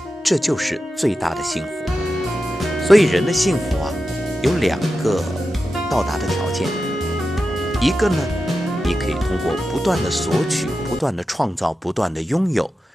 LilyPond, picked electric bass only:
\new Staff \with { instrumentName = "Picked electric bass" } { \clef bass \time 5/4 \key ees \dorian \tempo 4 = 164 r1 r4 | ees,4 bes,,4 ees,4 ees4 bes,,4 | ees,4 bes,,4 ees,4 ees4 f,4 | ges,4 des,4 ges,4 ges4 fes,4 |
f,4 c,4 f,4 f4 c,4 | ees,4 bes,,4 ees,4 ees4 bes,,4 | }